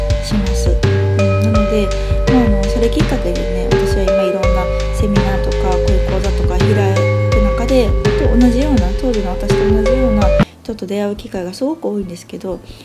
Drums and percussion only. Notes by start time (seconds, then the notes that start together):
0.10 kick, ride
0.31 snare
0.46 ride
0.66 kick
0.83 snare, ride
1.19 ride
1.55 kick, ride
1.91 ride
2.11 kick
2.27 snare, ride
2.47 kick
2.63 ride
2.83 ride
3.00 snare, ride
3.36 ride
3.71 snare, ride
3.91 kick
4.08 ride
4.43 kick, ride
4.80 ride
5.00 kick
5.16 snare, ride
5.52 ride
5.72 ride
5.88 kick, ride
6.08 snare
6.24 ride
6.44 kick
6.60 snare, ride
6.96 ride
7.32 kick, ride
7.69 ride
7.89 kick
8.05 snare, ride
8.25 kick
8.41 ride
8.62 ride
8.77 kick, ride
9.14 ride
9.50 snare, ride
9.70 kick
9.86 ride
10.22 kick, ride